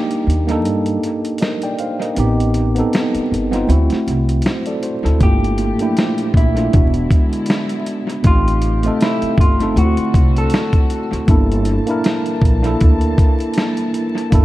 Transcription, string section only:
5.20 A#2 F3 G4
6.73 D3 G#3 E4
8.25 C3 A3 G4
9.77 D3 C4 F#4
11.28 E3 A#3 A5

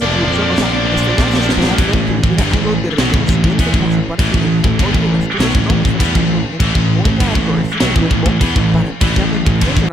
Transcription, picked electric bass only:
0.00 F1
0.28 F2
0.58 A#1
1.18 A#1
1.79 A1
1.94 A1
2.24 A1
2.39 G1
2.53 A1
2.99 B1
3.14 A1
3.29 A1
3.44 A1
3.59 E2
3.74 A1
4.19 A1
4.34 A1
4.65 A1
4.79 G1
4.94 A1
5.40 B1
5.55 A1
5.70 A1
5.85 A1
6.01 E2
6.16 A1
6.60 A1
6.75 A1
7.05 A1
7.21 G1
7.36 A1
7.82 B1
7.96 A1
8.11 A1
8.26 A1
8.41 E2
8.56 A1
9.02 A1
9.16 A1
9.47 A1
9.62 G1
9.77 A1

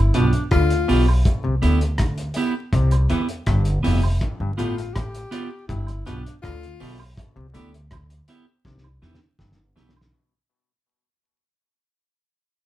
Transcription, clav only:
0.15 B2
0.52 D3
0.88 B2
1.44 C3
1.62 D3
2.73 C3
3.10 E3
3.47 G2
3.84 F2
4.41 G2
4.59 A2
5.69 G2
6.06 B2
6.43 D3
6.80 B2
7.36 C3
7.54 D3
8.65 C3
9.02 E3
9.39 G2
9.76 B2

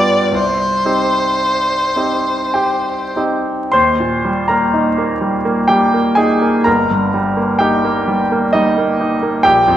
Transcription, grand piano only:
Already playing: G2 B3 F4 G4
0.32 C2
0.85 C4 D#4 G4
1.96 C4 D#4 G4
2.54 G4 G5
3.16 C4 D#4 G4
3.72 D#2 C5 C6
4.00 A#2
4.25 G3
4.48 A#3 A#4 A#5
4.74 D#4
4.98 A#3
5.21 G3
5.45 A#3
5.68 G3 G4 G5
5.94 A#3
6.15 D#4 G#4 G#5
6.42 A#3
6.64 G1 A#4 A#5
6.91 G2
7.14 G3
7.37 A#3
7.59 D#4 G4 G5
7.84 A#3
8.08 G3
8.32 A#3
8.53 G3 D#4 D#5
8.78 A#3
9.01 D#4
9.23 A#3
9.43 A#1 G4 G5
9.68 F2

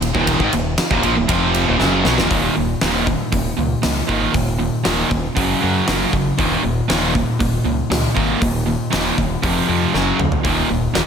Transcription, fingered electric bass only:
Already playing: D#1
0.15 D#1
0.40 G#1
0.53 D#1
0.91 D#1
1.05 A#1
1.17 D#1
1.29 F1
1.68 D#1
1.81 F#1
2.06 B1
2.19 D#1
2.31 D#1
2.57 D#1
2.82 D#1
3.33 D#1
3.57 C#2
3.84 C#2
4.09 G#1
4.34 D#1
4.86 D#1
5.11 D#1
5.37 F#1
5.63 F#2
5.88 F#1
6.13 F#1
6.39 D#1
6.64 D#1
6.90 D#1
7.40 D#1
7.65 C#2
7.91 C#2
8.16 G#1
8.42 D#1
8.93 D#1
9.18 D#1
9.43 F1
9.69 F2
9.94 F#1
10.19 D2
10.45 D#1
10.69 D#1
10.95 D#1

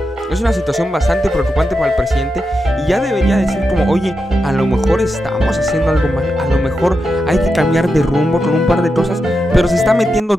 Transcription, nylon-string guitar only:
2.65 C3
3.20 G3 C4 E4
3.76 G2
4.30 G3 C4 E4
4.85 A2
5.39 A3 C4 E4
5.95 E2
6.49 A3 C4 E4
7.04 E2
7.31 G#3 B3 E4
7.60 B2
7.87 G#3 B3 E4
8.13 B2
8.40 G#3 B3 E4
8.69 B2
8.96 G#3 B3 E4
9.23 F2
9.51 A3 C4 F4
9.79 C3
10.06 A3 C4 F4

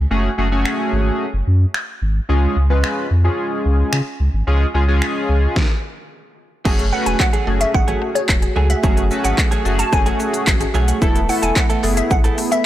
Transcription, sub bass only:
0.11 F#1
0.38 F#1
0.93 G#1
1.33 F#1
1.47 F#2
2.02 G#1
2.29 C#2
2.56 C#2
3.11 F2
3.65 C#2
3.93 C#3
4.20 C#2
4.34 G#1
4.47 C#2
4.74 C#2
5.29 C#2
6.65 F#1
7.06 E1
7.47 F#1
7.74 G#1
8.29 E1
8.56 C#2
8.84 F#1
9.24 G#1
9.65 F#1
9.93 F#1
10.47 G#1
10.74 B1
11.02 E1
11.43 E1
11.84 F#1
12.11 A1

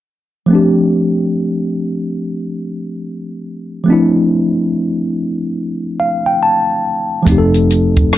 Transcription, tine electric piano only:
0.46 F3 A3
0.51 C4 D4
0.55 G4
3.84 F3 A3
3.88 C4 D4
3.92 E4
6.00 F5
6.26 G5
6.43 A5
7.23 F3 A3
7.27 C4 D#4
7.32 G4
7.38 A4

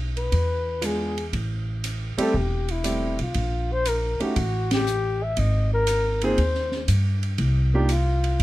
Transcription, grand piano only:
0.81 G#3 B3 D4 F4
2.18 G3 A3 C4 E4 G4
2.84 G3 A3 C4 E4 G4
4.20 A3 C#4 D#4 E4 G4
6.23 A#3 C4 D#4 F4 G#4
7.74 A#3 D4 D#4 F4 G4

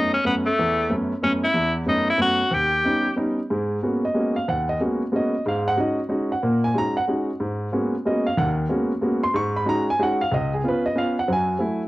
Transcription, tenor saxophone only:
Already playing: D#4
0.14 C#4
0.26 B3
0.46 A3
1.24 C#4
1.44 E4
1.89 D#4
2.10 E4
2.22 F#4
2.54 G4

